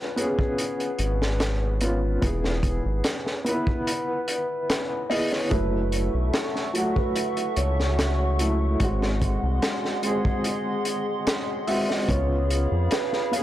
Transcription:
Already playing: B3 C#4 F4 B4
0.16 B3 C#4 G#4, closed hi-hat
0.20 G#4
0.39 kick
0.58 closed hi-hat
0.80 closed hi-hat
0.99 G#1, closed hi-hat
1.22 snare
1.40 snare, closed hi-hat
1.81 B3 C#4 F4, closed hi-hat
2.22 E1 B3 E4, kick, closed hi-hat
2.26 G#4
2.44 snare
2.63 kick, closed hi-hat
2.86 G#1
3.04 snare, closed hi-hat
3.26 snare
3.44 B3 E4, closed hi-hat
3.49 B4
3.67 kick
3.87 closed hi-hat
4.28 closed hi-hat
4.70 snare, closed hi-hat
5.10 B3 E4 G#4 D#5, open hi-hat
5.32 C#5, snare
5.50 F#1 F#3 A3 A4 B4 E5 F#5 C#6, kick, closed hi-hat
5.54 E4
5.92 closed hi-hat
6.14 B1
6.33 A4, snare, closed hi-hat
6.56 snare
6.73 F#3 A3, closed hi-hat
6.78 F#4
6.96 B4, kick
7.16 closed hi-hat
7.37 closed hi-hat
7.56 C#2 C#5, closed hi-hat
7.80 snare
7.99 snare, closed hi-hat
8.39 F#3 A3 E4, closed hi-hat
8.80 G#1 G#3 C4 F#4 G#4 D#5 C6, kick, closed hi-hat
9.02 snare
9.22 kick, closed hi-hat
9.43 C2
9.62 snare, closed hi-hat
9.85 snare
10.02 G#3 C4, closed hi-hat
10.06 G#4
10.25 kick
10.44 closed hi-hat
10.85 closed hi-hat
11.27 snare, closed hi-hat
11.67 G#3 C4 F#4 E5, open hi-hat
11.89 D#5, snare
12.08 C#2 B3 C#4 C#5 F5 B5, kick, closed hi-hat
12.12 F4
12.50 closed hi-hat
12.72 F2
12.91 B4, snare, closed hi-hat
13.13 snare
13.31 B3 C#4 G#4 F5, closed hi-hat

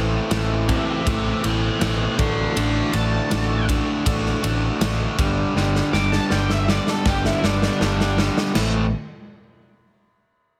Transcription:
Already playing: A1 A2 E3 A3 C4 E4
0.30 A1 A2 E3 A3 C4 E4, snare, ride
0.68 A2 E3 A3 C4 E4 C5 E5, kick, ride
1.06 A1 A2 E3 A3 C4 E4 C5 E5, kick, ride
1.43 A1 A2 E3 A3 C4 E4 E5 G5, ride
1.81 A1 A2 E3 A3 C4 E4 E5 G5, snare, ride
2.18 A1 A2 D3 F#3 A3 D4 F#4 A5 C6, kick, ride
2.55 A1 A2 D3 A3 D4 F#4 A5 C6, ride
2.92 A1 A2 D3 A3 D4 F#4 A5, ride
3.30 A1 A2 D3 A3 D4 F#4, snare, ride
3.67 A2 D3 A3 D4 F#4, kick, ride
4.06 A1 A2 D3 A3 D4 F#4, kick, ride
4.26 snare
4.43 A1 A2 D3 A3 D4 F#4, ride
4.81 A1 A2 D3 A3 D4 F#4, snare, ride
5.18 G1 G2 D3 G3 B3 D4 G4, kick, ride
5.55 G1 G2 D3 G3 B3 D4 G4, snare
5.75 snare
5.92 G1 G2 D3 G3 B3 D4 G4 D6, snare
6.12 A5, snare
6.30 G1 G2 D3 G3 B3 D4 G4 G5, snare
6.50 E5, snare
6.67 G2 D3 G3 B3 D4 G4 D5, snare
6.87 A4, snare
7.05 G1 G2 D3 G3 B3 D4 G4, kick, snare
7.25 E4, snare
7.43 G1 G2 D3 G3 B3 D4 G4, snare
7.62 snare
7.80 G1 G2 D3 G3 B3 D4 G4, snare
8.00 snare
8.18 G2 D3 G3 B3 D4 G4, snare
8.37 snare
8.55 A1 A2 E3 A3 C4 E4, snare, crash

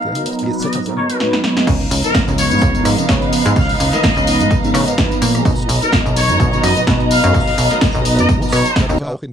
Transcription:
Already playing: B3 D#4 F5 A#5
0.02 shaker
0.14 F#3 B3 D#4 A#4, closed hi-hat
0.26 closed hi-hat
0.39 closed hi-hat
0.49 F#3 B3 D#4 B4, shaker
0.62 D#5, closed hi-hat
0.73 closed hi-hat
0.85 F#3 B3 D#4 A#4, closed hi-hat
0.96 C#5, shaker
1.09 F#3 B3 D#4 B4, closed hi-hat
1.20 F#3 B3 D#4 B4, snare
1.33 snare
1.44 snare
1.56 F#3 B3 D#4 G#4, snare
1.67 C#2 F3 B3 D#4 A#4 F5 A#5, kick, closed hi-hat, crash, tambourine
1.81 closed hi-hat
1.91 C#2, open hi-hat, tambourine
2.03 F3 B3 D#4 A#4, closed hi-hat, tambourine
2.14 kick, snare, closed hi-hat, tambourine
2.27 C#2, closed hi-hat, tambourine
2.38 F3 B3 D#4 B4 C#5, open hi-hat, tambourine
2.51 G#2, closed hi-hat, tambourine
2.62 C#2, kick, closed hi-hat, tambourine
2.74 F3 B3 D#4 A#4, closed hi-hat, tambourine
2.85 G#2, cross-stick, open hi-hat, tambourine
2.98 C#3 F3 B3 D#4 B4, closed hi-hat, tambourine
3.08 C#3 F3 B3 D#4 B4, kick, snare, closed hi-hat, tambourine
3.22 closed hi-hat
3.33 open hi-hat, tambourine
3.45 G#2 F3 B3 D#4 G#4, closed hi-hat, tambourine
3.56 C#2 F3 B3 D#4 A#4 F5, kick, closed hi-hat, tambourine
3.69 open hi-hat
3.80 C#2, open hi-hat, tambourine
3.92 F3 B3 D#4 A#4 D#5, snare, closed hi-hat, tambourine
4.03 kick, snare, closed hi-hat, tambourine
4.16 C#2, closed hi-hat, tambourine
4.26 F3 B3 D#4 B4, open hi-hat, tambourine
4.40 G#2, closed hi-hat, tambourine
4.51 kick, closed hi-hat, tambourine
4.63 C#3 F3 B3 D#4 A#4, closed hi-hat, tambourine
4.74 C#3, cross-stick, open hi-hat, tambourine
4.87 F3 B3 D#4 B4, closed hi-hat, tambourine
4.97 F3 B3 D#4 B4, kick, snare, closed hi-hat, tambourine
5.11 closed hi-hat, tambourine
5.22 A#2, open hi-hat, tambourine
5.34 F3 B3 D#4 G#4, cross-stick, closed hi-hat, tambourine
5.45 B1 F#3 B3 D#4 A#4 D#5, kick, closed hi-hat, tambourine
5.59 closed hi-hat
5.69 B1, open hi-hat, tambourine
5.82 F#3 B3 D#4 A#4, closed hi-hat, tambourine
5.92 kick, snare, closed hi-hat, tambourine
6.06 B1, closed hi-hat, tambourine
6.16 F#3 B3 D#4 B4 C#5, open hi-hat, tambourine
6.29 F#2, closed hi-hat, tambourine
6.40 B1, kick, closed hi-hat, tambourine
6.52 F#3 B3 D#4 A#4, closed hi-hat, tambourine
6.63 F#2 D#5, cross-stick, open hi-hat, tambourine
6.76 B2 F#3 B3 D#4 B4, closed hi-hat, tambourine
6.87 B2 F#3 B3 D#4 B4, kick, snare, closed hi-hat, tambourine
7.00 closed hi-hat
7.11 F5, open hi-hat, tambourine
7.23 F#2 F#3 B3 D#4 G#4, closed hi-hat, tambourine
7.34 B1 F#3 B3 D#4 A#4, kick, closed hi-hat, tambourine
7.47 open hi-hat
7.58 B1, open hi-hat, tambourine
7.71 F#3 B3 D#4 A#4, snare, closed hi-hat, tambourine
7.81 kick, snare, closed hi-hat, tambourine
7.95 B1, closed hi-hat, tambourine
8.05 F#3 B3 D#4 B4, open hi-hat, tambourine
8.18 F#2 D#5, closed hi-hat, tambourine
8.29 kick, closed hi-hat, tambourine
8.41 B2 F#3 B3 D#4 A#4, closed hi-hat, tambourine
8.52 B2 F#3 B3 D#4 G#4 C#5, cross-stick, open hi-hat, tambourine
8.65 closed hi-hat, tambourine
8.76 D#2, kick, snare, closed hi-hat, tambourine
8.88 D#2 F#3 B3 D#4 A#4, closed hi-hat, tambourine

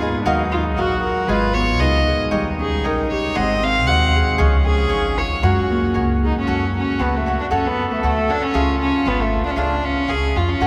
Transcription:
Already playing: G#3 B3 D#4 F4 F#4 G#4
0.00 G#4 B4 D#5 G#5
0.20 D4
0.26 D#2 F#3 D#4 F#4 A#4 D#5 F5
0.52 D#4 F4
0.77 A#1 F4 F#4 A#4 D#5 F5
0.81 F#4
1.03 F#4 A#4
1.28 G#1 G#3 F4 G#4 B4 D#5 G#5
1.54 B3 C#5
1.80 C#2 D#4 G#4 B4 D#5 G#5
2.08 G#4
2.31 D#2 G3 D#4 C#5 D#5 G5 A#5
2.59 C#4 G#4
2.84 A#1 D#4 A#4 C#5 D#5 G5 A#5
3.12 G4 C#5
3.35 G#1 G#3 C4 G#4 C5 D#5 F#5
3.63 C4 F5
3.87 D#2 F#4 G#4 C5 D#5 F#5
4.16 G#4
4.38 C#2 F3 C#4 G#4 C#5 D#5 F5
4.65 C#4 G#4
4.89 D#4 G#4 C#5 D#5 F5
4.93 G#1
5.18 F4 C#5
5.43 F#2 G#3 C#4 F#4 A#4 C#5 F#5 G#5
5.70 A#3
5.94 C#2 F#4 A#4 C#5 F#5 G#5
6.24 D#4 G#4
6.38 C#4
6.42 F4
6.47 F#2 F#4 A4 C#5 F#5
6.78 C#4
6.99 C#2 B3 F#4 A4 C#5 F#5
7.16 A3
7.26 F#4 A4 C#5 F#5
7.41 D4
7.51 F#2 C#4 F#4 A4 C#5 F#5
7.67 B3
7.89 A3 B3
8.03 D2 A3 F#4 A4 C#5 F#5
8.28 D4 F#4 A4 C#5 F#5
8.42 C#4
8.54 C#2 F4 G#4 C#5 F5
8.82 C#4
9.05 G#1 B3 F4 G#4 C#5 F5
9.20 A3
9.45 D4
9.51 C#4
9.56 C#2 D4 F4 G#4 C#5 F5
9.85 C#4
10.08 C#2 F4 G#4 C#5 F5
10.35 F2 F4 G#4 C#5 F5
10.49 C#4
10.56 F4
10.61 F#2 F#4 A4 C#5 F#5

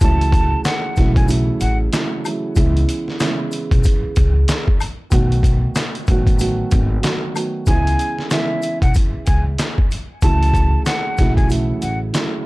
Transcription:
0.01 C#2 C#3 E3 F#3 A3 E4 A5, kick, closed hi-hat, maracas
0.21 closed hi-hat
0.33 kick, closed hi-hat, maracas
0.65 F#5, snare, clap, closed hi-hat, maracas
0.96 B1 C#3 E3 F#3 A3 E4, kick, snare, closed hi-hat, maracas
1.15 G#5, kick, closed hi-hat
1.27 C#3 E3 F#3 A3 E4, closed hi-hat, maracas
1.61 A1 F#5, closed hi-hat, maracas
1.92 C#3 E3 F#3 A3 E4, snare, clap, closed hi-hat, maracas
2.25 C#3 E3 F#3 A3 E4, closed hi-hat, high woodblock, maracas
2.55 C#2 C#3 E3 G#3 B3 E4, kick, closed hi-hat, maracas
2.77 closed hi-hat
2.89 closed hi-hat, maracas
3.08 snare
3.20 C#3 E3 G#3 B3 E4, snare, clap, closed hi-hat, maracas
3.52 closed hi-hat, maracas
3.71 B1, kick, closed hi-hat
3.84 kick, closed hi-hat, maracas
4.03 muted upright bass stroke
4.16 C#2, kick, closed hi-hat, maracas
4.48 snare, clap, closed hi-hat, maracas
4.68 kick
4.80 closed hi-hat, high woodblock, maracas
5.10 B1 D#3 F#3 A3 B3 F#4, kick, closed hi-hat, maracas
5.32 closed hi-hat
5.43 kick, closed hi-hat, maracas
5.75 snare, clap, closed hi-hat, maracas
5.95 closed hi-hat
6.07 A1 D#3 F#3 A3 B3 F#4, kick, closed hi-hat, maracas
6.27 kick, closed hi-hat
6.38 D#3 F#3 A3 B3 F#4, closed hi-hat, maracas
6.71 G#1, kick, closed hi-hat, maracas
7.00 D#3 F#3 A3 B3 F#4, closed hi-hat
7.04 snare, clap, maracas
7.33 D#3 F#3 A3 B3 F#4, closed hi-hat, high woodblock, maracas
7.66 C#2 C#3 E3 G#3 B3 E4 G#5, kick, closed hi-hat, maracas
7.87 closed hi-hat
7.99 closed hi-hat, maracas
8.19 snare
8.30 C#3 E3 G#3 B3 E4 E5, snare, clap, closed hi-hat, maracas
8.62 closed hi-hat, maracas
8.81 B1 F#5, kick, closed hi-hat
8.94 kick, closed hi-hat, maracas
9.14 muted upright bass stroke
9.26 C#2 G#5, kick, closed hi-hat, maracas
9.58 snare, clap, closed hi-hat, maracas
9.78 kick
9.91 closed hi-hat, maracas
10.22 C#2 C#3 E3 F#3 A3 E4 A5, kick, closed hi-hat, maracas
10.43 closed hi-hat
10.54 kick, closed hi-hat, maracas
10.86 F#5, snare, clap, closed hi-hat, maracas
11.17 B1 C#3 E3 F#3 A3 E4, kick, snare, closed hi-hat, maracas
11.36 G#5, kick, closed hi-hat
11.48 C#3 E3 F#3 A3 E4, closed hi-hat, maracas
11.82 A1 F#5, closed hi-hat, maracas
12.13 C#3 E3 F#3 A3 E4, snare, clap, closed hi-hat, maracas

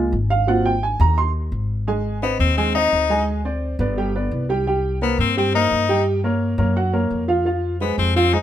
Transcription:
Already playing: G#3 A#3 F4
0.12 G#1
0.30 F5
0.47 F#3 A#3 C4 F4 F#5
0.66 G5
0.83 G#5
1.00 D#2 A#5
1.18 C6
1.52 G#1
1.87 G#3 G#4 G#5
2.22 B3 C4 C5 D#5
2.39 D#2 C4
2.57 G#3 C4 G#4 G#5
2.75 C4 D#4 C5 D#5
2.92 D2
3.10 G#3 G#4 G#5
3.45 C4 C5 D5
3.79 G1 B3 B4 D5
3.97 G3 G4 G5
4.15 B3 B4 D5
4.31 C2
4.49 G3 G4 G5
4.67 G3 G4 G5
5.02 A#3 B3 A#4 C5
5.18 G2 C4
5.37 G3 C4 G4 G5
5.54 A#3 D#4 A#4 C5
5.71 G2
5.89 G3 G4 G5
6.24 A#3 A#4 C#5
6.58 F#2 A#3 A#4 C#5
6.76 F#3 F#4 F#5
6.93 A#3 A#4 C#5
7.10 F2
7.28 F3 F4 F5
7.45 F3 F4 F5
7.81 G#3 B3 G#4 C5
7.98 F2 C4
8.16 F3 C4 F4 F5
8.33 G#3 D#4 G#4 C5

